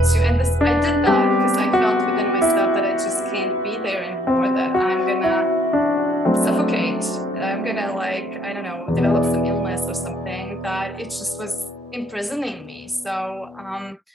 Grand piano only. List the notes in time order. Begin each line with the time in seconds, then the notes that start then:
Already playing: E4 B4
0.61 D4
1.07 G3 B3 C4 G4
1.73 F#4
2.42 E4
4.27 C4
4.74 F#4
5.24 E4
5.73 D4
6.25 F#3 A3 C4
8.88 E2
8.93 B2
8.98 B3
9.04 E4
9.09 G#4
9.15 D5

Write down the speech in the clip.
to, and this, I did that because I felt within myself that I just can't be there anymore, that I'm gonna suffocate. I'm gonna, like, I don't know, develop some illness or something that it just was imprisoning me. So um,